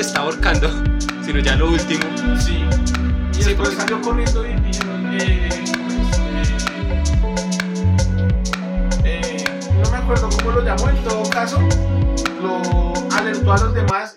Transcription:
Already playing: B2 F#3 D4 G#4
0.07 shaker
0.16 finger snap
0.31 shaker
0.39 F#1
0.51 D4, kick, low woodblock, shaker
0.86 kick
1.01 shaker
1.09 finger snap
1.32 A1
1.47 low woodblock, shaker
1.55 B1, kick
1.78 low woodblock, shaker
1.93 shaker
2.01 finger snap
2.17 shaker
2.22 F#1 B3
2.40 kick, shaker
2.49 D2
2.71 kick, low woodblock, shaker
2.87 shaker
2.94 finger snap
3.10 kick
3.33 shaker
3.41 B1, kick
3.63 D4, low woodblock, shaker
3.68 F#4
3.73 G#4
3.80 shaker
3.88 finger snap
4.03 shaker
4.11 F#1
4.26 kick, low woodblock, shaker
4.47 E4
4.57 kick
4.73 shaker
4.81 finger snap
5.04 B3
5.19 low woodblock, shaker
5.27 B1, kick
5.50 low woodblock, shaker
5.66 shaker
5.74 finger snap
5.89 shaker
5.97 F#1
6.12 kick, low woodblock, shaker
6.17 D4
6.44 kick, shaker
6.59 shaker
6.67 finger snap
6.82 kick
6.90 D2, low woodblock
7.05 shaker
7.13 F#1 B3 B4, kick
7.23 A4
7.37 low woodblock, shaker
7.52 shaker
7.60 finger snap
7.75 shaker
7.83 F#2
7.98 C#4, kick, low woodblock, shaker
8.09 B4
8.30 kick
8.45 shaker
8.53 finger snap
8.62 E5
8.76 E1
8.91 low woodblock, shaker
8.99 F#1, kick
9.23 low woodblock, shaker
9.38 shaker
9.46 finger snap
9.61 shaker
9.69 F#2
9.84 kick, shaker
9.92 A1
10.16 kick, low woodblock, shaker
10.30 G#4, shaker
10.39 finger snap
10.54 kick
10.78 shaker
10.85 F#1, kick
11.09 low woodblock, shaker
11.24 shaker
11.32 finger snap
11.48 shaker
11.55 F#2
11.60 E4
11.71 kick, low woodblock, shaker
11.89 C#4
12.02 kick
12.17 shaker
12.24 C#4, finger snap
12.43 B3
12.64 low woodblock, shaker
12.72 F#1 C#4, kick
12.95 low woodblock, shaker
13.10 shaker
13.18 finger snap
13.34 shaker
13.41 F#2
13.52 G#3
13.57 kick, shaker

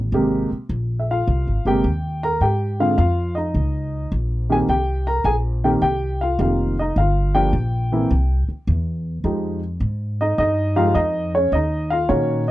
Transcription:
Already playing: A1
0.12 G#1 C3 G#3 A#3 G4
0.51 muted upright bass stroke
0.69 A#1
0.99 E5
1.11 F4 F5
1.27 C2
1.47 G#1
1.65 G1 C3 G#3 A#3 G4 G5
1.84 D#2
2.23 A#4 A#5
2.41 G#2 G4 G5
2.80 D3 G#3 C4 F4 F5
2.98 F2 F4 F5
3.35 D#4 D#5
3.54 C#2
4.12 A#1
4.50 D#3 A#3 C4 G4 G#4 G#5
4.69 C2 G4 G5
5.07 A#4 A#5
5.24 A#1 G#4 G#5
5.64 D#3 A#3 C4 G4 G5
5.81 C2 G4 G5
6.21 F4 F5
6.39 F1 D#3 A#3 C4 F4 G4 F5
6.79 D#4 D#5
6.96 G1 F5
7.00 F4
7.34 F3 A#3 D4 G4 G5
7.53 A#1
7.92 E3 A#3 C4 E4
8.11 C2
8.48 muted upright bass stroke
8.67 E2
9.24 F2 F3 G#3 D#4 G4
9.80 G#2
10.21 D#4 D#5
10.38 G2 D#4 D#5
10.76 F3 G#3 D#4 F4 G4 F5
10.94 F2 D#4 D#5
11.35 C#4 C#5
11.52 D#2 D#4 D#5
11.90 F4 F5
12.09 A#2 D#3 A#3 C#4 F#4 C#5

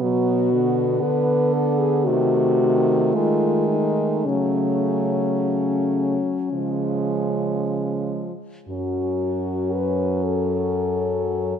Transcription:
Already playing: B3
0.01 B2 F#3 F#4
0.52 D3
1.02 D3 B4
1.53 A4
1.79 G#4
2.05 C3 D#3 A3 F#4
2.61 D#3
3.14 D#3 G#3 F4
3.69 D#4
4.25 C#3 F#3 A3 C#4
6.51 C#3 F3 G#3
8.68 F#2 F#3 C#4 F#4
9.73 B4
10.24 A4

